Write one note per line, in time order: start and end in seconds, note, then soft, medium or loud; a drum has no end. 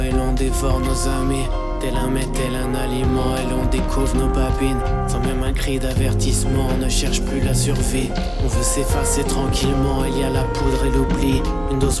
0.11 1.54 D#2 loud
0.11 0.29 G4 loud
0.11 kick loud
0.11 closed hi-hat medium
0.47 0.83 F4 medium
0.47 closed hi-hat medium
0.70 kick medium
0.84 1.47 F4 medium
0.84 cross-stick medium
0.84 closed hi-hat medium
1.22 open hi-hat soft
1.45 2.31 D#4 medium
1.94 2.49 D#3 medium
1.94 2.49 A#3 medium
1.94 2.50 C4 medium
1.94 2.50 G4 medium
2.63 2.71 G4 medium
2.70 2.99 G#4 medium
2.99 3.07 G#4 medium
3.04 3.64 D#2 loud
3.04 3.59 F3 medium
3.04 3.59 C4 medium
3.04 3.59 D#4 medium
3.04 3.60 G4 medium
3.04 3.43 G4 loud
3.04 kick loud
3.04 closed hi-hat medium
3.04 crash medium
3.04 shaker medium
3.26 shaker soft
3.40 3.78 D#4 medium
3.40 closed hi-hat medium
3.40 shaker soft
3.63 kick medium
3.63 high conga medium
3.63 shaker soft
3.77 4.07 D2 medium
3.77 4.16 D#4 medium
3.77 snare loud
3.77 closed hi-hat medium
3.77 shaker medium
4.01 shaker soft
4.13 4.42 F3 medium
4.13 4.42 C4 medium
4.13 4.42 D#4 medium
4.13 4.43 G4 medium
4.13 5.61 G4 loud
4.13 closed hi-hat medium
4.13 low conga medium
4.13 shaker soft
4.36 shaker soft
4.49 kick loud
4.49 closed hi-hat medium
4.49 high conga soft
4.49 shaker medium
4.73 shaker soft
4.86 5.17 C2 medium
4.86 closed hi-hat medium
4.86 shaker soft
5.09 closed hi-hat soft
5.09 high conga medium
5.09 shaker soft
5.23 snare loud
5.23 closed hi-hat loud
5.23 shaker medium
5.46 kick loud
5.46 high conga medium
5.46 shaker soft
5.59 closed hi-hat medium
5.59 low conga medium
5.59 shaker soft
5.82 shaker soft
5.96 7.25 G1 loud
5.96 7.01 G3 medium
5.96 7.01 B3 medium
5.96 7.01 F4 medium
5.96 7.02 G#4 medium
5.96 kick loud
5.96 closed hi-hat medium
5.96 shaker medium
6.19 shaker medium
6.32 closed hi-hat medium
6.32 shaker soft
6.55 kick medium
6.55 high conga medium
6.55 shaker soft
6.69 snare loud
6.69 closed hi-hat medium
6.69 shaker medium
6.94 shaker soft
7.06 8.10 G3 medium
7.06 8.11 B3 medium
7.06 8.11 F4 medium
7.06 8.11 G4 medium
7.06 closed hi-hat medium
7.06 low conga medium
7.06 shaker soft
7.29 shaker soft
7.42 7.72 B1 medium
7.42 kick loud
7.42 closed hi-hat medium
7.42 high conga medium
7.42 shaker medium
7.65 shaker soft
7.79 kick medium
7.79 closed hi-hat medium
7.79 shaker soft
8.02 closed hi-hat medium
8.02 high conga medium
8.02 shaker soft
8.16 snare loud
8.16 closed hi-hat medium
8.16 shaker medium
8.39 kick medium
8.39 high conga medium
8.39 shaker soft
8.53 8.83 D2 medium
8.53 8.87 C5 medium
8.53 kick medium
8.53 closed hi-hat medium
8.53 low conga medium
8.53 shaker soft
8.76 shaker soft
8.89 9.49 D#2 loud
8.89 9.28 A#4 loud
8.89 kick loud
8.89 closed hi-hat medium
8.89 shaker medium
9.12 shaker medium
9.25 9.54 F3 medium
9.25 9.54 C4 medium
9.25 9.55 D#4 medium
9.25 9.63 G4 medium
9.25 9.55 G4 medium
9.25 closed hi-hat medium
9.25 shaker soft
9.49 kick medium
9.49 high conga medium
9.49 shaker soft
9.63 9.92 C2 medium
9.63 10.02 G4 loud
9.63 snare loud
9.63 closed hi-hat medium
9.63 shaker medium
9.87 shaker soft
9.99 10.27 F3 medium
9.99 10.28 C4 medium
9.99 10.28 D#4 medium
9.99 10.28 G4 medium
9.99 11.47 A#4 loud
9.99 closed hi-hat medium
9.99 low conga medium
9.99 shaker soft
10.22 shaker medium
10.35 10.65 A#1 medium
10.35 kick loud
10.35 closed hi-hat medium
10.35 high conga soft
10.35 shaker medium
10.59 shaker soft
10.72 closed hi-hat medium
10.72 shaker soft
10.95 closed hi-hat medium
10.95 high conga medium
10.95 shaker soft
11.08 11.63 F3 medium
11.08 11.64 C4 medium
11.08 11.64 D#4 medium
11.08 11.64 A#4 medium
11.08 snare loud
11.08 closed hi-hat loud
11.08 shaker medium
11.31 kick loud
11.31 high conga medium
11.31 shaker soft
11.45 11.84 G#4 medium
11.45 closed hi-hat medium
11.45 low conga medium
11.45 shaker soft
11.68 shaker soft
11.81 11.94 D#2 loud
11.81 11.94 D#3 medium
11.81 11.94 A#3 medium
11.81 11.94 C4 medium
11.81 11.91 F4 medium
11.81 11.94 G4 medium
11.81 kick loud
11.81 closed hi-hat medium
11.81 shaker medium
11.89 11.94 G4 medium